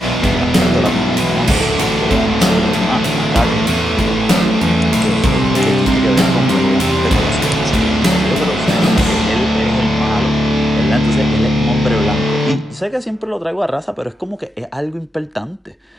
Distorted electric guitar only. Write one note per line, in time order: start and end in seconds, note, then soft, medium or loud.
0.00 0.21 E2 medium
0.00 0.22 B2 medium
0.00 0.22 E3 loud
0.23 0.53 E2 medium
0.23 0.53 B2 medium
0.23 0.54 E3 loud
0.54 0.83 E2 medium
0.54 0.84 B2 loud
0.54 0.85 E3 loud
0.85 1.16 E2 medium
0.85 1.16 B2 loud
0.85 1.17 E3 loud
1.17 1.46 E2 medium
1.17 1.47 B2 medium
1.17 1.47 E3 medium
1.48 1.78 D2 loud
1.48 1.79 A2 loud
1.48 1.79 D3 loud
1.79 2.08 D2 medium
1.79 2.09 A2 medium
1.79 2.10 D3 loud
2.10 2.40 D2 medium
2.10 2.41 A2 medium
2.10 2.41 D3 loud
2.41 2.72 D2 medium
2.41 2.73 A2 loud
2.41 2.73 D3 loud
2.73 3.02 D2 medium
2.73 3.03 A2 medium
2.73 3.04 D3 loud
3.03 3.33 D2 medium
3.03 3.34 A2 medium
3.03 3.34 D3 medium
3.36 3.65 A2 loud
3.36 3.67 E3 loud
3.36 3.67 A3 loud
3.66 3.97 A2 medium
3.66 3.98 E3 medium
3.66 3.98 A3 loud
3.98 4.28 A2 medium
3.98 4.29 E3 loud
3.98 4.29 A3 medium
4.29 4.59 A2 medium
4.29 4.60 E3 medium
4.29 4.60 A3 loud
4.61 4.91 A2 medium
4.61 4.91 E3 medium
4.61 4.92 A3 medium
4.92 5.21 A2 medium
4.92 5.22 E3 loud
4.92 5.22 A3 loud
5.23 5.53 C3 loud
5.23 5.54 G3 loud
5.23 5.54 C4 loud
5.54 5.85 C3 medium
5.54 5.86 G3 medium
5.54 5.86 C4 medium
5.86 6.16 C3 medium
5.86 6.17 G3 medium
5.86 6.17 C4 loud
6.17 6.47 C3 medium
6.17 6.48 G3 medium
6.17 6.48 C4 loud
6.48 6.78 C3 medium
6.48 6.79 G3 medium
6.48 6.79 C4 loud
6.79 7.09 C3 medium
6.79 7.09 G3 medium
6.79 7.09 C4 medium
7.11 7.40 D2 loud
7.11 7.41 A2 loud
7.11 7.42 D3 loud
7.42 7.71 D2 medium
7.42 7.72 A2 medium
7.42 7.72 D3 loud
7.73 8.02 D2 medium
7.73 8.03 A2 medium
7.73 8.04 D3 loud
8.03 8.34 D2 medium
8.03 8.34 A2 loud
8.03 8.35 D3 loud
8.35 8.65 D2 medium
8.35 8.65 A2 medium
8.35 8.66 D3 medium
8.66 8.94 D2 medium
8.66 8.96 A2 medium
8.66 8.96 D3 medium
8.96 12.46 D2 loud
8.96 12.48 A2 loud
8.96 12.49 D3 loud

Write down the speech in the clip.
en el aspecto latinoamericano y la historia de nosotros más acá que que, tiene que ver con, pues obviamente, con la supremacía blanca y qué sé yo, pero tú sabes, como que él, él es el malo, ¿verdad? Entonces él es un hombre blanco. Y sé que siempre lo traigo a raza, pero es como que es algo importante,